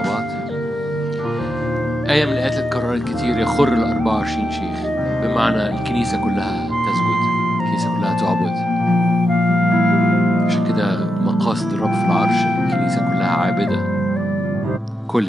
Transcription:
0.00 1.42 G2 soft
0.00 0.50 D3 soft
0.00 0.27 A#3 soft
0.00 1.42 D4 soft
0.00 1.20 F4 soft
0.00 1.42 A4 soft
0.00 0.96 D5 soft
0.00 0.51 F5 medium
0.05 2.25 G4 soft
0.28 0.71 A#3 soft
0.49 0.93 D3 soft
0.49 1.40 A#4 soft
0.72 1.16 A#3 soft
0.95 1.42 D3 soft
1.17 1.82 A#3 soft
1.38 3.11 D#2 soft
1.38 2.05 C5 medium
1.62 3.17 A#2 soft
1.83 2.90 A#3 soft
2.04 3.76 F4 soft
2.04 2.28 D5 soft
2.26 2.69 G4 soft
2.26 2.86 D#5 medium
2.49 4.03 A#4 soft
2.70 3.17 G4 soft
2.92 3.54 A#3 soft
3.13 3.97 D#2 soft
3.13 4.01 F5 medium
3.34 4.02 A#2 soft
3.55 4.02 A#3 soft
3.77 4.02 F4 soft
3.98 5.70 D#2 soft
3.98 4.85 G5 medium
4.19 5.74 D#3 soft
4.41 5.47 A3 soft
4.61 6.73 D#4 soft
4.83 5.25 G4 soft
4.83 5.73 D#5 medium
5.05 5.75 C5 soft
5.26 6.73 G4 soft
5.48 5.75 A3 soft
5.72 6.74 D#2 soft
5.72 6.69 G5 medium
5.95 6.68 A#2 soft
6.20 7.16 A#3 soft
6.45 7.37 F4 soft
6.70 9.27 A#2 soft
6.70 7.61 C6 medium
6.94 8.44 F3 soft
7.17 8.22 A#3 soft
7.38 11.28 F4 soft
7.60 8.01 C5 soft
7.60 8.04 A#5 medium
7.81 9.31 D5 soft
8.02 10.11 C5 soft
8.02 8.46 A5 medium
8.24 8.65 A#3 soft
8.45 8.86 F3 soft
8.45 9.28 G5 medium
8.66 9.07 A#3 soft
8.87 12.03 F3 soft
9.08 9.69 A#3 soft
9.28 11.81 A#2 soft
9.28 10.52 F5 medium
9.48 10.96 G3 soft
9.70 10.75 A#3 soft
9.91 13.81 G4 soft
10.12 10.54 C5 soft
10.33 11.85 D#5 soft
10.55 12.71 C5 soft
10.76 11.17 A#3 soft
10.97 11.38 G3 soft
11.18 11.59 A#3 soft
11.39 14.78 G3 soft
11.61 12.25 A#3 soft
11.82 13.71 A#2 medium
11.82 12.74 G5 medium
12.04 14.71 F3 soft
12.26 13.42 A#3 soft
12.49 14.43 F4 soft
12.72 13.18 C5 soft
12.72 13.69 F5 medium
12.96 14.78 D5 soft
13.19 14.65 C5 soft
13.44 13.71 A#3 soft
13.67 14.71 G2 soft
13.67 14.18 C5 medium
13.93 14.72 D3 soft
14.16 14.63 D4 soft
14.16 14.66 D5 medium
14.44 14.72 F4 soft
14.63 14.78 C2 soft
14.63 14.78 D4 soft
14.63 14.78 D#4 soft
14.63 14.78 G4 soft
14.63 14.78 C5 soft
14.67 14.78 C5 medium

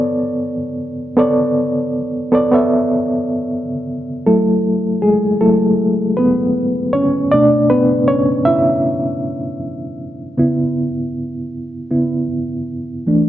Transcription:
0.00 1.17 B3 medium
0.00 1.17 A4 medium
0.00 1.19 C#5 medium
0.00 1.19 D5 loud
1.17 2.00 B3 medium
1.17 2.01 A4 medium
1.17 2.01 C#5 medium
1.17 2.02 D5 medium
2.32 2.46 B3 medium
2.32 2.47 A4 medium
2.32 2.47 C#5 medium
2.32 2.48 D5 medium
2.52 3.63 B3 medium
2.52 3.63 A4 medium
2.52 3.63 C#5 medium
2.52 3.64 E5 medium
4.26 5.40 F#3 medium
4.26 4.99 A3 medium
4.26 5.40 E4 medium
4.26 5.04 A4 medium
5.02 5.38 G#3 medium
5.02 5.41 G#4 medium
5.41 5.75 F#3 soft
5.41 6.14 A3 medium
5.41 5.75 E4 soft
5.41 6.19 A4 medium
6.17 6.90 B3 medium
6.17 6.96 B4 medium
6.93 7.30 C#4 medium
6.93 7.33 C#5 medium
7.32 7.83 B2 soft
7.32 7.83 A3 soft
7.32 7.68 D4 medium
7.32 7.71 D5 loud
7.70 7.88 B3 medium
7.70 7.87 B4 medium
8.08 8.27 C#4 medium
8.08 8.25 C#5 medium
8.45 9.58 E4 medium
8.45 9.57 E5 medium
10.37 10.89 C#3 medium
10.37 10.89 B3 soft
10.37 10.90 E4 medium
11.91 12.26 C#3 soft
11.91 12.26 B3 soft
11.91 12.26 E4 soft
13.07 13.28 E3 medium
13.07 13.28 A3 soft
13.07 13.28 D4 medium

